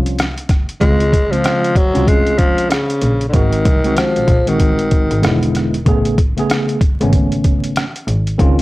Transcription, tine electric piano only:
0.00 0.25 F3 medium
0.00 0.25 C4 medium
0.00 0.25 C#4 medium
0.00 0.26 F4 medium
0.80 1.12 C#3 medium
0.80 1.13 G#3 medium
0.80 1.13 C4 medium
0.80 1.14 F4 medium
1.31 1.71 C#3 medium
1.31 1.72 G#3 medium
1.31 1.72 C4 medium
1.31 1.73 F4 medium
1.94 2.78 G#3 medium
1.94 2.78 C4 medium
1.94 2.77 C#4 medium
1.94 2.79 F4 medium
3.33 3.65 D#3 medium
3.33 3.66 G#3 medium
3.33 3.66 C4 medium
3.33 3.66 F#4 medium
3.84 4.24 D#3 medium
3.84 4.24 G#3 medium
3.84 4.25 C4 medium
3.84 4.26 F#4 medium
4.46 5.22 D#3 medium
4.46 5.22 G#3 medium
4.46 5.23 C4 medium
4.46 5.24 F#4 medium
5.22 5.76 D3 medium
5.22 5.76 G#3 medium
5.22 5.77 B3 medium
5.22 5.77 E4 medium
5.85 6.18 C#3 medium
5.85 6.18 A3 medium
5.85 6.19 B3 medium
5.85 6.19 G#4 medium
6.37 6.77 C#3 medium
6.37 6.77 A3 medium
6.37 6.78 B3 medium
6.37 6.78 G#4 medium
7.00 7.83 C#3 medium
7.00 7.84 A3 medium
7.00 7.84 B3 medium
7.00 7.84 C#4 medium
8.38 8.62 D#3 medium
8.38 8.62 C4 medium
8.38 8.62 C#4 medium
8.38 8.62 F4 medium

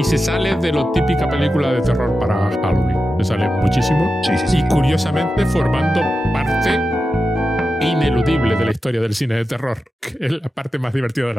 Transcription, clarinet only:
0.08 0.18 F#4 medium
0.96 1.31 F#5 medium
1.29 1.42 E5 loud
1.40 1.61 C5 medium
1.62 1.87 B4 medium
1.85 2.08 A4 medium
2.07 2.31 B4 medium
2.29 2.50 D#5 medium
2.52 3.13 F#5 medium
3.35 3.59 G5 medium
3.57 3.81 F#5 medium
3.79 4.26 A5 loud
4.25 4.46 G5 medium
4.47 4.89 F#5 medium
5.15 5.38 E5 medium
5.36 5.81 D#5 medium
5.82 6.01 G5 medium
6.02 6.44 A5 medium
6.46 6.94 G5 loud
6.92 7.13 F#5 medium
7.14 7.37 F#5 medium
7.35 7.81 G5 loud
7.79 8.24 F#5 medium
8.22 8.68 E5 medium
8.67 8.71 D#5 medium

